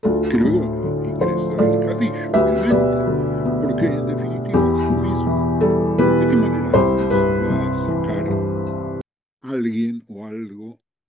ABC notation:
X:1
M:3/4
L:1/8
Q:1/4=80
K:Ddor
V:1 name="Felt piano"
[DFA]3 c [FAd]2 | [GBe] [GBd]4 z | [B,EG]3 A [EGB]2 | [EGc] [EGB]4 z |]
V:2 name="Felt piano" clef=bass
D,, A,, D, F, A,,2 | D,, B,, D, B, B,,2 | E,, B,, E, G, B,,2 | C,, G,, C, E, G,,2 |]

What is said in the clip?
que luego ingresa al Kadish, obviamente, porque en definitiva es lo mismo. ¿De qué manera nos va a sacar alguien o algo